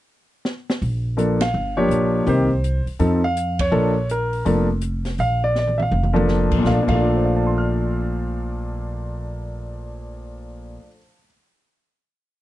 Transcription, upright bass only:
0.82 A#1
1.54 G1
1.88 A#1
2.26 C2
2.86 muted upright bass stroke
3.00 F2
3.72 A#1
4.46 F1
5.18 A#1
5.91 F1
6.51 A1
6.65 A#1
6.88 A#1

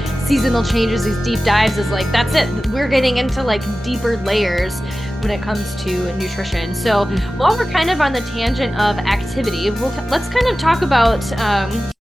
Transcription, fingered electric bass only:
0.05 F1
0.37 F1
0.70 F1
1.34 F1
1.66 C2
1.99 F1
2.31 A#1
2.64 C2
4.58 C2
6.52 A#1
8.47 A#1
10.41 C2

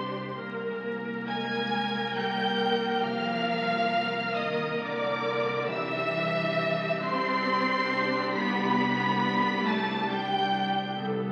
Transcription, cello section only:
Already playing: C3
1.26 G#3
2.15 G3
3.04 F3
4.36 D#3
4.80 D3
5.68 E3
7.04 C4
8.36 B3
9.67 A3
10.11 G3

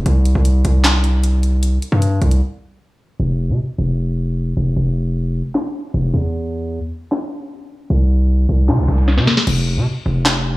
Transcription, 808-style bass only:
0.06 C2
0.35 C2
0.65 C2
1.92 G2
2.22 C2
3.20 F1
3.49 C3
3.78 F1
4.57 F1
4.76 F1
5.94 F1
6.14 E2
7.90 C2
8.49 C2
8.69 C3
8.78 C2
8.88 C2
9.18 C3
9.47 F1
9.76 C3
10.06 F1

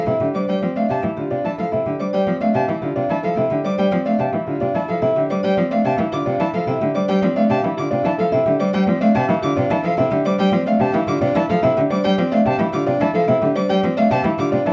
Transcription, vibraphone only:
Already playing: A4
0.08 E5
0.34 C5
0.49 D5
0.75 E5
0.89 F5
1.17 G4
1.30 F5
1.58 A4
1.72 E5
1.99 C5
2.13 D5
2.41 E5
2.55 F5
2.82 G4
2.96 F5
3.23 A4
3.37 E5
3.65 C5
3.78 D5
4.06 E5
4.19 F5
4.48 G4
4.60 F5
4.89 A4
5.02 E5
5.29 C5
5.43 D5
5.71 E5
5.85 F5
6.12 G4
6.26 F5
6.54 A4
6.68 E5
6.95 C5
7.08 D5
7.36 E5
7.50 F5
7.77 G4
7.91 F5
8.19 A4
8.33 E5
8.60 C5
8.73 D5
9.01 E5
9.15 F5
9.42 G4
9.56 F5
9.84 A4
9.98 E5
10.26 C5
10.40 D5
10.67 E5
10.81 F5
11.08 G4
11.22 F5
11.49 A4
11.63 E5
11.91 C5
12.04 D5
12.31 E5
12.72 G4
12.87 F5
13.14 A4
13.28 E5
13.55 C5
13.69 D5
13.97 E5
14.11 F5
14.38 G4
14.52 F5

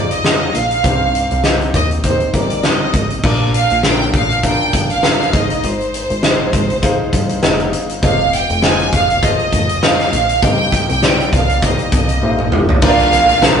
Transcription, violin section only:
Already playing: D5
0.12 D#5
0.55 F5
1.76 D#5
2.05 C5
2.36 D5
2.65 D#5
3.25 D5
3.55 F5
3.85 G5
4.16 F5
4.46 G5
4.92 F5
5.36 D#5
5.66 C5
8.04 F5
8.33 G5
8.64 G#5
8.94 F5
9.24 D#5
9.84 F5
10.44 G5
10.90 G5
11.34 F5
11.65 D#5
12.85 F5

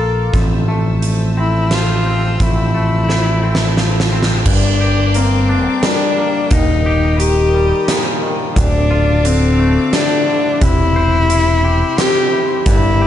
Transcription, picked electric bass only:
Already playing: A#1
0.34 A1
2.40 A1
4.46 G1
6.51 D#1
8.57 D1
10.62 E1
12.66 G1

